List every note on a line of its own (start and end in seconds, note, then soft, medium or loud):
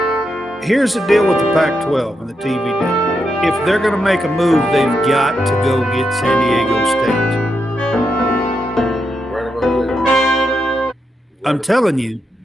0.00 1.05 D2 medium
0.00 1.05 D3 medium
0.00 0.20 A3 medium
0.00 0.17 C4 medium
0.00 0.22 C4 medium
0.00 0.17 D4 medium
0.00 0.17 F4 medium
0.00 0.22 F4 medium
0.00 0.20 A4 loud
0.00 0.17 C5 medium
0.23 0.63 F3 medium
0.23 1.05 A3 medium
0.23 1.05 C4 medium
0.23 0.63 F4 medium
0.93 1.08 G3 medium
0.93 1.08 G4 medium
1.08 2.76 E2 medium
1.08 2.76 E3 medium
1.08 1.91 G3 medium
1.08 1.91 A#3 medium
1.08 1.23 C4 medium
1.08 1.91 C4 medium
1.08 1.23 E4 medium
1.08 1.23 G4 medium
1.08 1.91 G4 loud
1.08 1.23 A#4 medium
1.35 1.40 C4 medium
1.35 1.40 E4 medium
1.35 1.40 G4 medium
1.35 1.40 C5 medium
1.43 1.89 C4 medium
1.43 1.47 D4 soft
1.43 1.88 G4 medium
1.43 1.89 C5 medium
1.48 1.91 E4 medium
2.39 2.78 G3 medium
2.39 2.78 A#3 medium
2.39 2.78 C4 medium
2.39 2.78 G4 medium
2.80 4.48 F1 medium
2.80 4.48 F2 medium
2.80 3.16 A3 loud
2.80 2.95 C4 medium
2.80 3.23 C4 medium
2.80 2.95 D#4 medium
2.80 3.23 D#4 medium
2.80 2.95 F4 medium
2.80 2.95 A4 medium
2.80 3.16 A4 loud
3.07 3.11 C4 medium
3.07 3.11 D#4 medium
3.07 3.11 F4 medium
3.07 3.11 G4 medium
3.15 3.24 A#3 medium
3.15 3.60 C4 medium
3.15 3.60 D#4 medium
3.15 3.60 F4 medium
3.15 3.19 F#4 medium
3.15 3.24 A#4 medium
3.20 3.58 G3 medium
3.20 3.65 C4 medium
3.20 4.05 D#4 medium
3.20 3.63 G4 medium
3.20 3.58 G4 loud
3.58 3.66 A3 medium
3.58 3.66 A4 loud
3.66 4.01 F3 medium
3.66 4.08 A3 medium
3.66 4.08 C4 medium
3.66 4.01 F4 medium
4.01 4.09 G3 medium
4.01 4.09 G4 medium
4.09 4.52 F3 medium
4.09 4.49 A3 medium
4.09 4.49 C4 medium
4.09 4.52 F4 medium
4.51 5.33 A#1 medium
4.51 5.33 A#2 medium
4.51 4.86 G3 loud
4.51 4.66 A#3 medium
4.51 4.66 D4 medium
4.51 4.85 D4 medium
4.51 4.66 F4 medium
4.51 4.86 G4 loud
4.51 4.66 A4 medium
4.78 4.82 A#3 medium
4.78 4.82 D4 medium
4.78 4.82 F4 medium
4.78 4.82 C5 medium
4.86 5.29 A3 medium
4.86 5.31 A#3 medium
4.86 5.31 D4 medium
4.86 5.34 D4 medium
4.86 5.31 F4 medium
4.86 5.34 F4 medium
4.86 5.31 G4 medium
4.86 5.29 A4 loud
5.28 5.37 A#3 medium
5.28 5.37 A#4 medium
5.37 6.18 G1 medium
5.37 6.18 G2 medium
5.37 6.09 B3 medium
5.37 5.79 B3 medium
5.37 6.09 D4 medium
5.37 5.80 D4 medium
5.37 6.09 F4 medium
5.37 5.80 F4 medium
5.37 6.09 G4 medium
5.37 5.79 B4 medium
5.80 6.20 B3 medium
5.80 6.20 D4 medium
5.80 6.20 F4 medium
5.80 6.20 B4 medium
6.22 7.03 C2 medium
6.22 7.03 C3 medium
6.22 6.36 G3 medium
6.22 6.36 B3 medium
6.22 6.36 C4 medium
6.22 6.64 C4 loud
6.22 6.36 E4 medium
6.22 6.65 E4 medium
6.22 6.36 G4 medium
6.22 6.65 G4 medium
6.22 6.64 C5 loud
6.48 6.53 G3 medium
6.48 6.53 B3 medium
6.48 6.53 C4 medium
6.48 6.53 E4 medium
6.48 6.53 G4 medium
6.57 7.02 G3 medium
6.57 7.02 C4 medium
6.57 7.02 E4 medium
6.57 6.61 F4 medium
6.62 7.05 C4 medium
6.62 7.04 G4 medium
6.62 7.05 G4 medium
6.62 7.05 C5 loud
6.66 7.05 E4 medium
7.07 7.89 A1 medium
7.07 7.88 A2 medium
7.07 7.79 G3 medium
7.07 7.79 A3 medium
7.07 7.48 B3 medium
7.07 7.79 C#4 medium
7.07 7.79 E4 medium
7.07 7.89 E4 medium
7.07 7.79 G4 medium
7.07 7.89 G4 medium
7.07 7.48 B4 medium
7.77 7.92 C#4 medium
7.77 7.92 C#5 medium
7.93 8.74 B1 medium
7.93 8.74 B2 medium
7.93 8.07 A3 medium
7.93 8.78 A3 medium
7.93 8.07 B3 medium
7.93 8.07 D4 medium
7.93 8.74 D4 medium
7.93 8.07 F4 medium
7.93 8.74 F4 medium
7.93 8.07 A4 medium
7.93 8.78 A4 loud
8.19 8.23 A3 medium
8.19 8.23 B3 medium
8.19 8.23 D4 medium
8.19 8.23 F4 medium
8.19 8.23 B4 medium
8.27 8.72 A3 medium
8.27 8.72 B3 medium
8.27 8.72 D4 medium
8.27 8.72 F4 medium
8.27 8.72 G4 medium
8.77 9.58 C2 medium
8.77 9.58 C3 medium
8.77 9.49 A3 medium
8.77 9.49 C4 medium
8.77 9.49 F4 loud
8.77 9.49 A4 medium
8.77 9.49 C5 loud
9.62 10.93 C2 medium
9.62 10.93 C3 medium
9.62 9.76 B3 loud
9.62 9.76 C4 medium
9.62 9.77 E4 medium
9.62 9.76 G4 medium
9.62 9.77 B4 loud
9.88 9.93 B3 medium
9.88 9.93 C4 medium
9.88 9.93 E4 medium
9.88 9.93 G4 medium
9.88 9.93 B4 medium
9.97 10.42 G3 medium
9.97 10.42 C4 medium
9.97 10.42 E4 medium
9.97 10.42 G4 medium
9.97 10.42 B5 medium
10.05 10.45 C4 loud
10.05 10.47 E4 medium
10.05 10.47 G4 medium
10.05 10.45 C5 loud
10.47 10.87 C4 medium
10.47 10.90 E4 medium
10.47 10.90 G4 medium
10.47 10.87 C5 medium
10.89 10.93 B3 medium
10.89 10.93 B4 medium